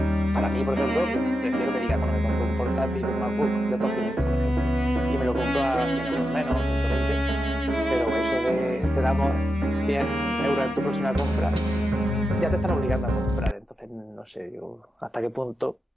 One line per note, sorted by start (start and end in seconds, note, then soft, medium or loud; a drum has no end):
0.00 1.85 D#2 medium
0.00 0.23 G3 medium
0.00 0.78 G3 medium
0.00 0.23 C#4 soft
0.00 0.24 D#4 medium
0.37 0.62 G3 medium
0.37 0.62 C#4 soft
0.37 0.62 D#4 medium
0.76 1.01 G3 medium
0.76 1.17 A#3 medium
0.76 1.01 C#4 medium
0.76 1.01 D#4 medium
1.14 1.39 G3 medium
1.14 1.55 C4 medium
1.14 1.39 C#4 medium
1.14 1.39 D#4 medium
1.52 1.78 G3 medium
1.52 1.93 A#3 medium
1.52 1.78 C#4 medium
1.52 1.78 D#4 medium
1.89 4.16 D#2 medium
1.89 2.16 F#3 medium
1.89 2.16 G#3 medium
1.89 2.69 G#3 medium
1.89 2.16 C4 medium
2.29 2.54 F#3 medium
2.29 2.54 G#3 soft
2.29 2.54 C4 medium
2.65 2.92 F#3 medium
2.65 3.04 F#3 medium
2.65 2.92 G#3 soft
2.65 2.92 C4 medium
3.03 3.30 F#3 medium
3.03 3.30 G#3 medium
3.03 3.78 G#3 medium
3.03 3.30 C4 medium
3.41 3.68 F#3 medium
3.41 3.69 G#3 soft
3.41 3.69 C4 medium
3.80 4.07 F#3 medium
3.80 4.07 G#3 soft
3.80 4.18 A3 medium
3.80 4.07 C4 medium
4.17 6.47 C#2 medium
4.17 4.45 E3 medium
4.17 4.45 B3 soft
4.17 4.45 C#4 medium
4.22 5.32 B3 medium
4.57 4.84 E3 medium
4.57 4.84 B3 medium
4.57 4.84 C#4 medium
4.95 5.22 E3 medium
4.95 5.22 B3 soft
4.95 5.23 C#4 medium
5.35 5.61 E3 medium
5.35 5.61 B3 medium
5.35 5.62 C#4 medium
5.35 5.72 C#4 medium
5.74 6.00 E3 medium
5.74 6.00 B3 medium
5.74 6.01 C#4 medium
5.74 6.18 C#4 medium
6.12 6.38 E3 medium
6.12 6.39 B3 soft
6.12 6.39 C#4 medium
6.17 6.58 B3 medium
6.50 8.79 C#2 medium
6.50 6.77 G#3 medium
6.50 6.77 A3 medium
6.50 6.77 C#4 medium
6.56 7.70 C#4 medium
6.90 7.16 G#3 medium
6.90 7.16 A3 medium
6.90 7.17 C#4 medium
7.28 7.55 G#3 medium
7.28 7.55 A3 medium
7.28 7.55 C#4 medium
7.68 7.93 G#3 medium
7.68 7.94 A3 medium
7.68 7.94 C#4 medium
7.68 8.05 E4 medium
8.07 8.32 G#3 medium
8.07 8.32 A3 medium
8.07 8.33 C#4 medium
8.07 8.49 E4 medium
8.46 8.87 F#3 medium
8.46 8.71 G#3 medium
8.46 8.72 A3 soft
8.46 8.72 C#4 medium
8.83 11.11 D#2 medium
8.83 9.09 D#3 medium
8.83 9.09 G3 medium
8.83 9.65 G3 medium
8.83 9.10 C#4 medium
9.22 9.48 D#3 medium
9.22 9.48 G3 soft
9.22 9.48 C#4 medium
9.61 9.87 D#3 medium
9.61 9.87 G3 medium
9.61 10.01 G#3 medium
9.61 9.87 C#4 medium
10.00 10.26 D#3 medium
10.00 10.26 G3 medium
10.00 10.77 A#3 medium
10.00 10.26 C#4 medium
10.38 10.64 D#3 medium
10.38 10.64 G3 medium
10.38 10.65 C#4 medium
10.76 11.02 D#3 medium
10.76 11.02 G3 medium
10.76 11.21 G3 medium
10.76 11.02 C#4 medium
11.15 13.42 D#2 medium
11.15 11.41 F#3 medium
11.15 11.41 G#3 medium
11.15 11.41 C4 medium
11.15 snare soft
11.19 13.10 G#3 medium
11.52 11.79 F#3 medium
11.52 11.79 G#3 medium
11.52 11.79 C4 medium
11.52 snare soft
11.92 12.18 F#3 medium
11.92 12.18 G#3 soft
11.92 12.18 C4 medium
11.92 high tom medium
12.30 12.56 F#3 medium
12.30 12.56 G#3 medium
12.30 12.57 C4 medium
12.30 mid tom medium
12.50 mid tom medium
12.68 12.94 F#3 medium
12.68 12.95 G#3 medium
12.68 12.95 C4 medium
12.68 mid tom medium
12.88 floor tom medium
13.08 13.34 F#3 soft
13.08 13.34 G#3 soft
13.08 13.34 C4 medium
13.08 floor tom medium
13.27 floor tom medium
13.46 13.51 F#1 medium
13.46 13.51 F#3 medium
13.46 13.51 A3 medium
13.46 13.51 C#4 medium
13.46 kick medium
13.46 crash medium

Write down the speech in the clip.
para mí, por ejemplo, yo prefiero que digan, bueno, me compro un portátil, un MacBook de todo finito, por ejemplo, y me lo compro a 100 euros menos, 120, pero eso de te damos 100 euros en tu próxima compra, ya te están obligando a comprar, entonces no sé yo hasta qué punto